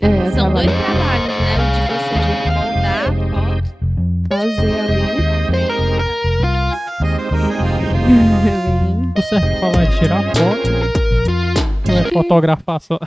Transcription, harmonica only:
\new Staff \with { instrumentName = "Harmonica" } { \time 4/4 \key f \minor \tempo 4 = 99 r1 | r1 | r2. aes''16 f''16 ees''16 c''16 | bes'16 aes'16 f'16 ees'16 f'4.~ f'16 r4 r16 |
r1 | }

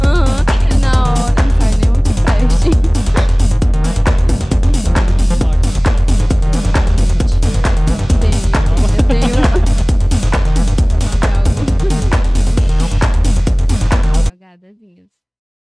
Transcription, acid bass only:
\new Staff \with { instrumentName = "Acid bass" } { \clef bass \time 4/4 \key f \minor \tempo 4 = 134 ees,16 ees,16 g,16 ees,16 f,16 f,16 f,16 aes,16 f,16 ees16 f16 g,16 ees,16 ees,16 g,16 ees,16 | f,16 f,16 f,16 aes,16 f,16 ees16 f16 g,16 ees,16 ees,16 g,16 ees,16 f,16 f,16 f,16 aes,16 | f,16 ees16 f16 g,16 ees,16 ees,16 g,16 ees,16 f,16 f,16 f,,16 ees,16 f,,16 f,16 f,16 f16 | ees,16 ees,16 g,16 ees,16 f,16 f,16 f,16 aes,16 f,16 ees16 f16 g,16 ees,16 ees,16 g,16 ees,16 |
f,16 f,16 f,16 aes,16 f,16 ees16 f16 g,16 ees,16 ees,16 g,16 ees,16 f,16 f,16 f,16 aes,16 | f,16 ees16 f16 g,16 ees,16 ees,16 g,16 ees,16 f,16 f,16 f,16 aes,16 f,16 ees16 f16 g,16 | ees,16 ees,16 g,16 ees,16 f,16 f,16 f,16 aes,16 f,16 ees16 ees16 f,16 f,16 f,16 f,16 f,16 | f,16 ees16 f16 g,16 aes,16 ees,16 g,16 ees,16 f,16 f,16 f,16 aes,16 f,16 ees16 f16 g,16 | }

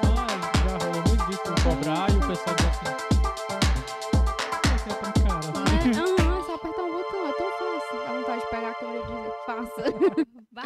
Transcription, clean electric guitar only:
\new Staff \with { instrumentName = "Clean electric guitar" } { \time 4/4 \key d \minor \tempo 4 = 117 c'16 g'16 c'16 e'16 r8 c'16 e'16 r16 g'16 r16 g16 r16 c16 r8 | c'16 g'16 c'16 e'16 r8 c'16 e'16 r16 g'16 r16 g16 r16 c16 r8 | c'16 g'16 c'16 e'16 r8 c'16 e'16 r16 g'16 r16 g16 r16 c16 r8 | d'8 r2. r8 |
r1 | }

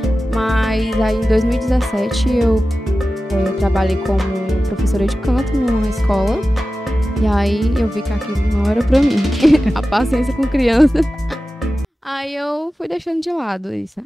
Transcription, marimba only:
\new Staff \with { instrumentName = "Marimba" } { \time 4/4 \key a \phrygian \tempo 4 = 101 c''8 r16 a'16 r8 c''16 c''16 a'16 r16 c''16 r8 c''16 r16 c''16 | a'8 r16 g'16 r8 f'16 g'16 f'16 r16 g'16 r16 a'16 r16 a'16 r16 | r1 | r1 |
r1 | }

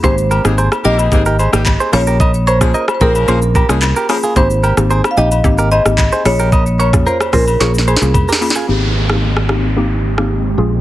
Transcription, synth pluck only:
\new Staff \with { instrumentName = "Synth pluck" } { \time 4/4 \key aes \major \tempo 4 = 111 <bes c' ees' g'>8. <bes c' ees' g'>8. <bes c' ees' g'>8 <bes c' ees' g'>16 r8 <bes c' ees' g'>16 r8 <bes des' f' aes'>8 | r8. <bes des' f' aes'>8. <bes des' f' aes'>8 <bes des' f' aes'>16 r8 <bes des' f' aes'>16 r8 <bes des' f' aes'>16 r16 | <bes c' ees' g'>8. <bes c' ees' g'>8. <bes c' ees' g'>8 <bes c' ees' g'>16 r8 <bes c' ees' g'>16 r8 <bes des' f' aes'>16 r16 | r8. <bes des' f' aes'>8. <bes des' f' aes'>8 <bes des' f' aes'>16 r8 <bes des' f' aes'>16 r8 <bes des' f' aes'>16 r16 |
<bes c' ees' g'>8. <bes c' ees' g'>8. <bes c' ees' g'>8 <bes c' ees' g'>16 r8 <bes c' ees' g'>16 r8 <bes des' f' aes'>16 r16 | }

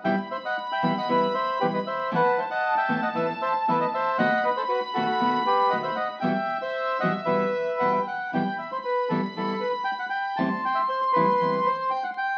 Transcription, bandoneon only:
\new Staff \with { instrumentName = "Bandoneon" } { \time 4/4 \key e \minor \tempo 4 = 116 << { g''8 e''16 fis''8 g''8 fis''16 e''8 e''8 b'16 dis''16 e''8 | fis''8 e''16 fis''8 g''8 fis''16 e''8 e''8 e''16 dis''16 e''8 | fis''8 dis''16 c''16 b'8 a'4 b'8 fis''16 e''16 fis''8 | g''8. e''8. fis''8 e''4 fis''16 e''16 fis''8 |
g''8 e''16 c''16 b'8 a'8 a'8 b'8 g''16 fis''16 g''8 | a''8 g''16 e''16 c''8 b'4 c''8 g''16 fis''16 g''8 | } \\ { e''8 c''16 dis''8 e''8 dis''16 b'8 c''8 g'16 b'16 c''8 | b'8 c''16 dis''8 e''8 dis''16 b'8 c''8 b'16 b'16 c''8 | dis''8 b'16 a'16 fis'8 fis'4 g'8 dis''16 c''16 dis''8 | e''8. c''8. dis''8 b'4. r8 |
r1 | r1 | } >> }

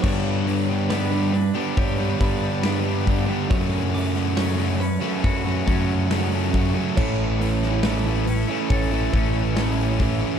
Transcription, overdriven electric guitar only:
\new Staff \with { instrumentName = "Overdriven electric guitar" } { \time 4/4 \key g \lydian \tempo 4 = 69 <g, d g b d'>8 <d g b d'>8 <g, d g b d'>16 <g b d'>8 <g b d'>8 <g b d'>16 <d g b d'>8 <g, d g b d'>8 <d g b d'>16 <g b d'>16 | <fis, cis fis a cis'>8 <cis fis a cis'>8 <fis, cis fis a cis'>16 <fis a cis'>8 <fis a cis'>8 <fis a cis'>16 <cis fis a cis'>8 <fis, cis fis a cis'>8 <cis fis a cis'>16 <fis a cis'>16 | <a, e a cis' e'>8 <e a cis' e'>8 <a, e a cis' e'>16 <a cis' e'>8 <a cis' e'>8 <a cis' e'>16 <e a cis' e'>8 <a, e a cis' e'>8 <e a cis' e'>16 <a cis' e'>16 | }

